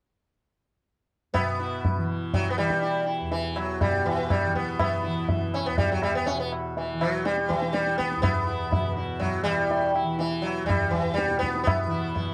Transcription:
1.34 3.81 B2 medium
1.34 2.04 B3 medium
1.34 tabla na medium
1.34 tabla ge medium
1.60 1.83 E4 soft
1.85 tabla tin medium
1.85 tabla ge medium
1.97 2.58 E3 medium
2.34 2.50 F#3 medium
2.34 tabla tin medium
2.34 tabla ge medium
2.51 2.58 B3 medium
2.58 4.43 E3 medium
2.58 3.04 G3 medium
2.58 tabla na soft
2.70 tabla ke medium
2.82 3.05 E4 soft
2.82 tabla tin medium
3.06 3.29 E4 soft
3.21 5.68 E2 medium
3.32 3.57 E3 medium
3.32 tabla tin medium
3.56 3.81 F#3 medium
3.56 tabla na medium
3.81 6.31 B2 soft
3.81 4.07 G3 medium
3.81 tabla na medium
3.81 tabla ge medium
4.06 4.31 E3 medium
4.30 4.55 G3 medium
4.30 tabla na medium
4.30 tabla ge medium
4.43 5.07 E3 medium
4.55 4.79 B3 medium
4.55 tabla ge soft
4.79 5.56 B3 medium
4.79 tabla na medium
4.79 tabla ge medium
5.03 6.92 E3 medium
5.03 5.26 E4 soft
5.29 tabla tin medium
5.29 tabla ge medium
5.54 5.66 C#4 medium
5.54 tabla na medium
5.66 8.16 E2 medium
5.66 5.78 B3 medium
5.78 5.89 G3 medium
5.78 tabla tin medium
5.78 tabla ge medium
5.92 6.03 F#3 medium
6.03 6.15 G3 medium
6.03 tabla na medium
6.15 6.27 B3 medium
6.26 6.39 C#4 medium
6.26 tabla tin medium
6.31 8.78 B2 medium
6.40 6.51 B3 medium
6.53 tabla na soft
6.77 7.02 E3 medium
6.77 tabla tin medium
6.92 7.54 E3 medium
7.01 7.25 F#3 medium
7.01 tabla na medium
7.25 7.50 G3 medium
7.25 tabla te medium
7.37 tabla te medium
7.49 7.74 E3 medium
7.49 tabla ke medium
7.54 9.41 E3 medium
7.62 tabla te medium
7.73 7.97 G3 medium
7.73 tabla te medium
7.86 tabla te soft
7.98 8.21 B3 medium
7.98 tabla ke medium
8.12 tabla te medium
8.16 10.63 E2 medium
8.22 8.92 B3 medium
8.22 tabla na medium
8.22 tabla ge medium
8.47 8.70 E4 soft
8.71 8.94 E4 soft
8.71 tabla tin medium
8.71 tabla ge medium
8.79 11.25 B2 medium
8.96 9.19 E4 soft
9.19 9.43 F#3 medium
9.19 tabla tin medium
9.19 tabla ge medium
9.41 10.02 E3 medium
9.41 9.90 G3 loud
9.46 tabla na medium
9.71 tabla tin medium
9.94 10.17 E4 soft
9.94 tabla na soft
10.02 11.86 E3 medium
10.19 10.44 E3 medium
10.19 tabla tin medium
10.42 10.66 F#3 medium
10.42 tabla na medium
10.64 12.33 E2 medium
10.64 10.92 G3 medium
10.70 tabla na medium
10.70 tabla ge medium
10.91 11.15 E3 medium
10.91 tabla ge soft
11.14 11.38 G3 medium
11.18 tabla te medium
11.25 12.33 B2 soft
11.31 tabla te medium
11.39 11.62 B3 medium
11.43 tabla ke medium
11.55 tabla te medium
11.63 12.33 B3 medium
11.63 tabla na medium
11.63 tabla ge medium
11.86 12.33 E3 medium
11.86 12.13 E4 soft
12.15 12.33 E4 soft
12.15 tabla tin medium
12.15 tabla ge medium

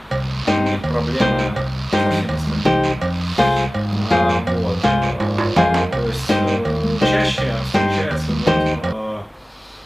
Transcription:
0.11 0.40 C2 medium
0.11 cowbell medium
0.11 long guiro medium
0.47 0.77 G2 medium
0.47 0.73 D#4 medium
0.47 0.73 G4 medium
0.47 0.73 C5 medium
0.47 cowbell medium
0.47 high conga medium
0.47 short guiro medium
0.66 short guiro medium
0.84 1.13 D#2 medium
0.84 cowbell medium
0.84 long guiro medium
1.20 1.49 C2 medium
1.20 1.46 D#4 medium
1.20 1.46 G4 medium
1.20 1.46 C5 medium
1.20 cowbell medium
1.20 high conga medium
1.20 short guiro medium
1.38 short guiro medium
1.56 1.86 C2 medium
1.56 cowbell medium
1.56 long guiro medium
1.92 2.22 G2 medium
1.92 2.18 D#4 medium
1.92 2.18 G4 medium
1.92 2.19 C5 medium
1.92 cowbell medium
1.92 high conga medium
1.92 short guiro medium
2.11 low conga medium
2.11 short guiro medium
2.29 2.58 D#2 loud
2.29 cowbell medium
2.29 long guiro medium
2.47 high conga medium
2.65 2.95 C2 medium
2.65 2.91 D#4 medium
2.65 2.91 G4 medium
2.65 2.91 C5 medium
2.65 cowbell medium
2.65 high conga medium
2.65 low conga medium
2.65 short guiro medium
2.84 short guiro medium
3.01 3.31 F2 loud
3.01 cowbell loud
3.01 long guiro medium
3.38 3.67 C2 medium
3.38 3.64 F4 medium
3.38 3.64 G#4 medium
3.38 3.64 C5 loud
3.38 cowbell medium
3.38 high conga medium
3.38 short guiro medium
3.56 short guiro medium
3.74 4.04 G#2 loud
3.74 cowbell medium
3.74 long guiro medium
3.93 high conga medium
4.11 4.40 F2 medium
4.11 4.36 F4 medium
4.11 4.36 G#4 medium
4.11 4.37 C5 medium
4.11 cowbell medium
4.11 high conga medium
4.11 short guiro medium
4.29 short guiro medium
4.47 4.76 F2 loud
4.47 cowbell loud
4.47 long guiro medium
4.83 5.13 C2 medium
4.83 5.09 F4 medium
4.83 5.09 G#4 medium
4.83 5.09 C5 medium
4.83 cowbell medium
4.83 high conga medium
4.83 short guiro medium
5.02 short guiro medium
5.20 5.49 G#2 medium
5.20 cowbell medium
5.20 high timbale medium
5.20 long guiro medium
5.38 high timbale medium
5.56 5.86 F2 medium
5.56 5.82 F4 medium
5.56 5.82 G#4 medium
5.56 5.82 C5 medium
5.56 cowbell medium
5.56 high conga medium
5.56 low conga medium
5.56 low timbale medium
5.56 short guiro medium
5.74 low timbale medium
5.74 short guiro medium
5.92 6.22 C2 medium
5.92 cowbell loud
5.92 long guiro medium
6.29 6.58 G2 medium
6.29 6.55 D#4 medium
6.29 6.55 G4 medium
6.29 6.55 C5 loud
6.29 cowbell medium
6.29 high conga medium
6.29 short guiro medium
6.47 short guiro medium
6.65 6.95 D#2 medium
6.65 cowbell medium
6.65 long guiro medium
6.83 high conga medium
7.01 7.31 C2 medium
7.01 7.27 D#4 medium
7.01 7.27 G4 medium
7.01 7.27 C5 medium
7.01 cowbell medium
7.01 high conga medium
7.01 short guiro medium
7.20 short guiro medium
7.38 7.67 C2 loud
7.38 cowbell loud
7.38 long guiro medium
7.74 8.03 G2 medium
7.74 8.00 D#4 medium
7.74 8.00 G4 medium
7.74 8.00 C5 loud
7.74 cowbell medium
7.74 high conga medium
7.74 short guiro medium
7.93 short guiro medium
8.11 8.40 D#2 medium
8.11 cowbell medium
8.11 long guiro medium
8.29 high conga medium
8.46 8.76 D#2 medium
8.46 8.72 D#4 medium
8.46 8.72 G4 medium
8.46 8.73 C5 loud
8.46 cowbell medium
8.46 high conga medium
8.46 low conga medium
8.46 low timbale medium
8.46 short guiro medium
8.66 short guiro medium
8.83 8.93 F2 medium
8.83 cowbell loud
8.83 long guiro medium

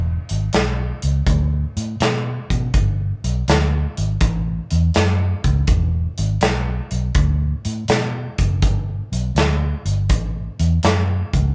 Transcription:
0.00 0.16 E1 medium
0.29 0.48 G#1 medium
0.29 closed hi-hat medium
0.53 0.91 B1 medium
0.53 snare loud
0.53 closed hi-hat medium
1.02 1.21 C#2 medium
1.02 closed hi-hat medium
1.27 1.64 D2 medium
1.27 kick medium
1.27 closed hi-hat medium
1.77 1.94 A2 medium
1.77 closed hi-hat medium
2.00 2.37 B2 medium
2.00 snare loud
2.00 closed hi-hat medium
2.50 2.68 B2 medium
2.50 kick medium
2.50 closed hi-hat medium
2.74 3.11 G1 medium
2.74 kick loud
2.74 closed hi-hat medium
3.24 3.41 B1 medium
3.24 closed hi-hat medium
3.48 3.85 D2 medium
3.48 snare loud
3.48 closed hi-hat medium
3.97 4.15 G#1 medium
3.97 closed hi-hat medium
4.21 4.58 A1 medium
4.21 kick loud
4.21 closed hi-hat medium
4.71 4.89 E2 medium
4.71 closed hi-hat medium
4.94 5.33 F#2 medium
4.94 snare loud
4.94 closed hi-hat medium
5.44 5.62 C#2 medium
5.44 kick medium
5.44 closed hi-hat medium
5.67 6.05 E1 medium
5.67 kick loud
5.67 closed hi-hat medium
6.18 6.36 G#1 medium
6.18 closed hi-hat medium
6.41 6.79 B1 medium
6.41 snare loud
6.41 closed hi-hat medium
6.91 7.09 B1 medium
6.91 closed hi-hat medium
7.15 7.53 D2 medium
7.15 kick loud
7.15 closed hi-hat medium
7.65 7.83 A2 medium
7.65 closed hi-hat medium
7.88 8.26 B2 medium
7.88 snare loud
7.88 closed hi-hat medium
8.38 8.63 F#1 medium
8.38 kick medium
8.38 closed hi-hat medium
8.62 9.00 G1 medium
8.62 kick medium
8.62 closed hi-hat medium
9.12 9.30 B1 medium
9.12 closed hi-hat medium
9.35 9.73 D2 medium
9.35 snare medium
9.35 closed hi-hat medium
9.85 10.10 G1 medium
9.85 closed hi-hat medium
10.09 10.48 A1 medium
10.09 kick loud
10.09 closed hi-hat medium
10.60 10.77 E2 medium
10.60 closed hi-hat medium
10.83 11.21 F#2 medium
10.83 snare loud
10.83 closed hi-hat medium
11.33 11.51 C#2 medium
11.33 kick medium
11.33 closed hi-hat medium

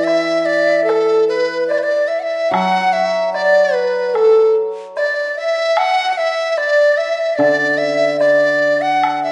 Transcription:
0.00 1.70 E3 soft
0.00 0.47 E5 medium
0.05 0.91 E5 medium
0.05 low woodblock soft
0.46 0.84 D5 medium
0.84 1.25 A4 medium
0.89 1.32 A4 medium
0.89 high woodblock soft
1.29 1.67 B4 medium
1.29 1.72 B4 medium
1.68 1.80 D5 medium
1.68 1.84 D5 medium
1.68 low woodblock soft
1.78 1.85 B4 medium
1.83 2.09 D5 medium
1.83 2.11 D5 medium
2.08 2.21 E5 medium
2.08 2.22 E5 medium
2.20 2.51 E5 medium
2.20 2.53 E5 medium
2.20 2.24 F#5 medium
2.49 4.96 F#3 medium
2.49 3.06 F#5 medium
2.49 2.94 F#5 medium
2.54 high woodblock medium
2.93 3.33 E5 medium
3.33 3.76 D5 medium
3.33 3.75 D5 medium
3.33 low woodblock soft
3.74 4.16 B4 medium
3.74 4.09 B4 medium
4.09 4.16 B4 soft
4.14 4.55 A4 medium
4.14 4.56 A4 medium
4.14 high woodblock soft
4.96 5.40 D5 medium
4.96 5.35 D5 medium
4.96 low woodblock soft
5.36 5.74 E5 medium
5.36 5.80 E5 medium
5.77 6.13 F#5 loud
5.77 6.21 F#5 medium
5.77 high woodblock medium
6.13 6.19 F#5 medium
6.17 6.59 E5 medium
6.17 6.58 E5 medium
6.57 6.99 D5 medium
6.57 7.00 D5 medium
6.57 low woodblock soft
6.97 7.37 E5 medium
6.97 7.39 E5 medium
7.36 9.32 D3 medium
7.36 7.79 D5 medium
7.36 7.80 D5 medium
7.40 high woodblock soft
7.78 8.19 E5 medium
7.78 8.13 E5 medium
8.13 8.22 E5 soft
8.20 8.83 D5 medium
8.20 8.84 D5 medium
8.20 low woodblock soft
8.81 9.23 F#5 medium
8.81 9.32 F#5 medium
9.03 high woodblock medium
9.23 9.32 E5 medium

